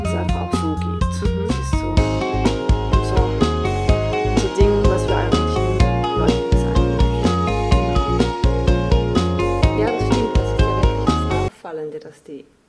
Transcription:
<<
  \new Staff \with { instrumentName = "String machine" } { \time 4/4 \key aes \mixolydian \tempo 4 = 125 r1 | <aes' ges'' c'''>1~ | <aes' ges'' c'''>1 | <bes' aes'' des'''>1~ |
<bes' aes'' des'''>1 | <aes' ges'' c'''>1 | }
  \new Staff \with { instrumentName = "Clean electric guitar" } { \time 4/4 \key aes \mixolydian ees'8 f'8 aes'4 c''8 bes'8 c''8 ees'8 | ees'8 ges'8 bes'4 c''8 bes'8 aes'8 ges'8 | ees'8 ges'8 bes'4 c''8 bes'8 aes'8 ges'8 | f'8 aes'8 bes'4 c''8 bes'8 aes'8 f'8 |
f'8 aes'8 bes'4 c''8 bes'8 aes'8 f'8 | ees'8 ges'8 bes'4 c''8 bes'8 aes'8 ges'8 | }
  \new Staff \with { instrumentName = "Synth keys" } { \time 4/4 \key aes \mixolydian r1 | <ees' ges' aes' c''>8 <ees' ges' aes' c''>8 <ees' ges' aes' c''>8 <ees' ges' aes' bes'>8 <ees' ges' aes' c''>8 <ees' ges' aes' c''>8 <ees' ges' aes' c''>8 <ees' ges' aes' c''>8 | <ees' ges' aes' c''>8 <ees' ges' aes' c''>8 <ees' ges' aes' c''>8 <ees' ges' aes' ees''>8 <ees' ges' aes' c''>8 <ees' ges' aes' c''>8 <ees' ges' aes' c''>8 <ees' ges' aes' c''>8 | <des' f' aes' bes'>8 <des' f' aes' bes'>8 <des' f' aes' bes'>8 <des' f' aes' bes'>8 <des' f' aes' bes'>8 <des' f' aes' bes'>8 <des' f' aes' bes'>8 <des' f' aes' bes'>8 |
<des' f' aes' bes'>8 <des' f' aes' bes'>8 <des' f' aes' bes'>8 <des' f' aes' c''>8 <des' f' aes' bes'>8 <des' f' aes' bes'>8 <des' f' aes' c''>8 <des' f' aes' bes'>8 | <ees' ges' aes' c''>8 <ees' ges' aes' c''>8 <ees' ges' aes' c''>8 <ees' ges' aes' c''>8 <ees' ges' aes' c''>8 <ees' ges' aes' c''>8 <ees' ges' aes' c''>8 <ees' ges' aes' c''>8 | }
  \new Staff \with { instrumentName = "Twelve-string acoustic guitar" } { \time 4/4 \key aes \mixolydian r1 | <aes, ees ges c' ges' aes'>8. <ges c' ges' aes'>8. <ges c' ges' aes'>8 <ges c' ges' aes'>8 <ges c' ges' aes'>4 <ges c' ges' aes'>8 | <aes, ees ges c' ges' aes'>8. <ges c' ges' aes'>8. <ges c' ges' aes'>8 <ges c' ges' aes'>8 <ges c' ges' aes'>4 <ges c' ges' aes'>8 | <bes, aes des' f' aes'>8. <des' f' aes'>8. <aes des' f' aes'>8 <aes des' f' aes'>8 <aes des' f' aes'>4 <aes des' f' aes'>8 |
<bes, aes des' f' aes'>8. <des' f' aes'>8. <aes des' f' aes'>8 <aes des' f' aes'>8 <aes des' f' aes'>4 <aes des' f' aes'>8 | <aes, ees ges c' ges' aes'>8. <ges c' ges' aes'>8. <ges c' ges' aes'>8 <ges c' ges' aes'>8 <ges c' ges' aes'>4 <ges c' ges' aes'>8 | }
  \new Staff \with { instrumentName = "Fingered electric bass" } { \clef bass \time 4/4 \key aes \mixolydian f,4 f,8 f,8 f,8 f,8 c,8 ges,,8 | aes,,8 r16 aes,,8 r16 aes,,8 aes,,8 aes,,8 ees,8 ges,,8 | aes,,8 r16 aes,,8 r16 aes,,8 aes,,8 aes,,8 ees,8 aes,,8 | bes,,8 r16 bes,,8 r16 bes,,8 bes,,8 bes,,8 f,8 aes,,8 |
bes,,8 r16 bes,,8 r16 bes,,8 bes,,8 bes,,8 f,8 ges,,8 | aes,,8 r16 aes,,8 r16 aes,,8 aes,,8 aes,,8 ees,8 ges,,8 | }
  \new DrumStaff \with { instrumentName = "Drums" } \drummode { \time 4/4 hh8 <hh bd>8 <hh sn>8 hh8 <hh bd>8 <hh bd>8 <hh sn>8 <hh bd>8 | <cymc bd>8 cymr8 <cymr sn>8 <bd cymr>8 <bd cymr>8 <bd cymr>8 <cymr sn>8 <hho cymr>8 | <hhp bd cymr>8 cymr8 <cymr sn>8 <bd cymr>8 <bd cymr>8 cymr8 <cymr sn>8 <hho cymr>8 | <hhp bd cymr>8 cymr8 <cymr sn>8 <bd cymr>8 <bd cymr>8 <bd cymr>8 <cymr sn>8 <hho cymr>8 |
<hhp bd cymr>8 <bd cymr>8 <cymr sn>8 <bd cymr>8 <bd cymr>8 <bd cymr>8 <cymr sn>8 <hho cymr>8 | <hhp bd cymr>8 cymr8 <cymr sn>8 <bd cymr>8 <bd cymr>8 <bd cymr>8 <cymr sn>8 <hho cymr>8 | }
>>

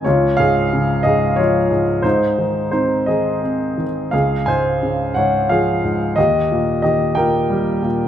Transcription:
<<
  \new Staff \with { instrumentName = "Grand piano" } { \time 6/8 \key des \major \tempo 4. = 59 <f' des''>8 <aes' f''>4 <aes' ees''>8 <f' des''>4 | <ees' c''>4 <ees' c''>8 <aes' ees''>4 r8 | <aes' f''>8 <c'' aes''>4 <des'' ges''>8 <aes' f''>4 | <g' ees''>4 <g' ees''>8 <bes' g''>4 r8 | }
  \new Staff \with { instrumentName = "Grand piano" } { \clef bass \time 6/8 \key des \major des,8 aes,8 des8 aes,8 f8 aes,8 | aes,8 ees8 c'8 ees8 c'8 ees8 | des,8 aes,8 des8 aes,8 f8 aes,8 | ees,8 bes,8 ees8 bes,8 g8 bes,8 | }
>>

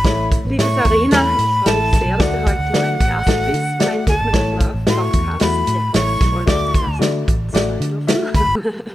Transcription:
<<
  \new Staff \with { instrumentName = "Flute" } { \time 4/4 \key a \major \tempo 4 = 112 b''8 r8 cis'''4 b''4 a''4 | fis''2.~ fis''8 a''8~ | a''8 r8 cis'''4 b''4 cis'''4 | d'''4 r2 r8 b''8 | }
  \new Staff \with { instrumentName = "Upright piano" } { \time 4/4 \key a \major <a e' cis''>8 r8 <a e' cis''>8 r8 <a e' cis''>8 r8 <a e' a'>8 r8 | <a fis' d''>8 r8 <a fis' d''>8 r8 <a fis' a'>8 r8 <a fis' d''>8 r8 | <a e' cis''>8 r8 <a e' fis'>8 r8 <a e' fis'>8 r8 <a e' cis''>8 r8 | <a fis' d''>8 r8 <a fis' d''>8 r8 <a fis' d''>8 r8 <a fis' e''>8 r8 | }
  \new Staff \with { instrumentName = "Fingered electric bass" } { \clef bass \time 4/4 \key a \major a,,8. a,,16 a,8 e,8 e,8 a,8 a,,8. b,,16 | r8. d,16 d8 a,,8 a,,8 d8. r16 d,16 gis,,16 | a,,8. a,,16 a,8 e,8 e,8 a,8 a,,8 b,,8 | d,8. d,16 d8 a,,8 a,,8 d8. r16 d,16 gis,,16 | }
  \new DrumStaff \with { instrumentName = "Drums" } \drummode { \time 4/4 <hh bd sn>8 <hh bd>8 <hh sn>8 <hh bd>8 <hh sn>8 hh8 <hh sn>8 <hh bd sn>8 | <hh bd sn>8 <hh bd>8 <hh sn>8 <hh bd>8 <hh bd sn>8 hh8 <hh sn>8 <hh bd sn>8 | <hh bd sn>8 <hh bd>8 <hh sn>8 <hh bd>8 <hh sn>8 hh8 <hh sn>8 <hh bd sn>8 | <hh bd sn>8 <hh bd>8 <hh sn>8 <hh bd>8 <hh sn>8 hh8 <hh sn>8 <hh bd>8 | }
>>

